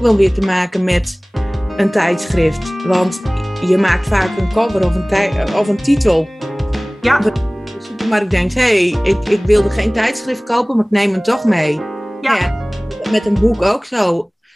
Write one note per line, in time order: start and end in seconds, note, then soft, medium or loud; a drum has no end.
0.00 0.24 C2 loud
0.00 0.47 A#3 medium
0.00 0.48 C4 medium
0.00 0.52 D#4 medium
0.00 0.49 G4 medium
0.10 closed hi-hat medium
0.27 kick medium
0.27 closed hi-hat medium
0.42 cross-stick medium
0.42 closed hi-hat medium
0.74 closed hi-hat medium
0.91 1.03 G1 medium
0.91 kick medium
0.91 closed hi-hat soft
1.04 closed hi-hat medium
1.23 closed hi-hat soft
1.34 1.65 C2 medium
1.34 1.81 G#3 medium
1.34 1.81 C4 medium
1.34 1.82 D#4 medium
1.34 1.82 G4 medium
1.34 kick medium
1.34 closed hi-hat medium
1.54 kick medium
1.54 closed hi-hat medium
1.67 2.26 G3 medium
1.67 2.28 D#4 medium
1.97 2.22 G#3 medium
1.97 2.22 C4 medium
1.97 2.23 D#4 medium
1.97 2.23 G4 medium
2.30 2.59 F1 loud
2.30 2.60 G#3 medium
2.30 2.61 F4 loud
2.30 kick loud
2.30 closed hi-hat medium
2.62 3.15 A#3 medium
2.62 3.17 G4 loud
2.62 closed hi-hat loud
2.80 closed hi-hat medium
2.93 snare loud
2.93 closed hi-hat medium
3.11 closed hi-hat soft
3.20 4.14 G#3 medium
3.20 3.26 A#3 medium
3.20 3.30 G4 medium
3.24 3.54 G#1 medium
3.24 4.14 C4 medium
3.24 4.20 C4 medium
3.24 4.15 D#4 medium
3.24 4.22 G#4 loud
3.24 4.15 G5 medium
3.24 kick medium
3.24 closed hi-hat medium
3.44 closed hi-hat soft
3.56 closed hi-hat medium
3.88 kick medium
3.88 closed hi-hat medium
4.07 4.19 G#1 medium
4.07 kick medium
4.07 closed hi-hat medium
4.19 4.49 G#3 medium
4.19 4.51 F4 medium
4.19 snare loud
4.19 closed hi-hat medium
4.40 kick medium
4.51 5.11 G#3 medium
4.51 5.20 D#4 medium
4.51 closed hi-hat medium
4.69 4.82 F1 medium
4.69 closed hi-hat medium
4.83 5.12 A#1 loud
4.83 kick loud
4.83 closed hi-hat medium
5.14 5.45 F3 medium
5.14 5.61 C#4 medium
5.14 5.62 D#4 medium
5.14 5.24 G4 medium
5.14 5.61 C5 medium
5.14 closed hi-hat loud
5.18 5.48 C#4 medium
5.24 5.66 G#4 medium
5.32 kick medium
5.32 closed hi-hat medium
5.46 7.00 D#3 medium
5.46 7.02 C4 medium
5.46 snare loud
5.46 closed hi-hat medium
5.65 closed hi-hat soft
5.78 6.07 C2 medium
5.78 closed hi-hat medium
5.97 kick medium
5.97 closed hi-hat soft
6.09 closed hi-hat medium
6.40 6.87 C#3 medium
6.40 6.87 C4 medium
6.40 6.88 D#4 medium
6.40 6.49 G4 medium
6.40 closed hi-hat medium
6.49 6.91 G#4 medium
6.59 6.72 C2 medium
6.59 kick medium
6.59 closed hi-hat medium
6.73 snare loud
6.73 closed hi-hat medium
7.03 7.64 G1 medium
7.03 8.05 A#3 medium
7.03 8.06 D4 medium
7.03 8.07 F4 medium
7.03 7.13 F#4 medium
7.03 closed hi-hat medium
7.13 8.11 G4 medium
7.22 closed hi-hat medium
7.36 kick loud
7.36 closed hi-hat medium
7.67 closed hi-hat loud
7.85 closed hi-hat medium
7.99 snare loud
7.99 closed hi-hat medium
8.17 closed hi-hat soft
8.31 8.59 G1 medium
8.31 kick medium
8.31 closed hi-hat medium
8.50 closed hi-hat soft
8.62 closed hi-hat medium
8.92 9.16 A#3 medium
8.92 9.17 D4 medium
8.92 9.17 F4 medium
8.92 9.18 A#4 medium
8.92 kick medium
8.92 closed hi-hat medium
9.11 9.24 A#1 medium
9.11 kick medium
9.11 closed hi-hat medium
9.26 snare loud
9.26 closed hi-hat medium
9.45 kick medium
9.55 9.85 C2 loud
9.55 10.58 A#3 medium
9.55 10.58 C4 medium
9.55 9.65 D4 medium
9.55 10.59 G4 loud
9.55 closed hi-hat medium
9.63 10.62 D#4 medium
9.75 closed hi-hat medium
11.15 11.32 C5 medium
11.15 11.32 F5 medium
11.33 11.46 A#4 medium
11.33 11.46 D#5 medium
11.47 11.64 G4 medium
11.47 11.64 C5 medium
11.65 11.95 F4 medium
11.65 11.95 A#4 medium
11.77 12.16 G#3 medium
11.77 12.17 C4 medium
11.77 12.18 D#4 medium
11.77 12.18 G4 medium
12.41 12.87 F1 loud
12.41 13.32 G3 medium
12.41 13.32 G#3 soft
12.41 13.32 D#4 medium
12.41 12.61 F5 loud
12.41 kick loud
12.41 closed hi-hat medium
12.60 12.92 C#5 medium
12.73 closed hi-hat medium
12.91 13.05 C5 medium
12.91 closed hi-hat medium
13.04 13.70 A#4 medium
13.04 snare loud
13.04 closed hi-hat medium
13.23 muted upright bass stroke soft
13.23 closed hi-hat soft
13.35 13.65 A#1 medium
13.35 13.64 G3 medium
13.35 13.64 G#3 soft
13.35 13.64 D#4 medium
13.35 kick medium
13.35 closed hi-hat medium
13.54 closed hi-hat soft
13.67 13.74 G#4 medium
13.67 closed hi-hat medium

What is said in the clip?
wel weer te maken met een tijdschrift. Want je maakt vaak een cover of een, of een titel. Ja. De supermarkt denkt, hé, hey, ik, ik wilde geen tijdschrift kopen, maar ik neem hem toch mee. Ja. Nou ja met een boek ook zo.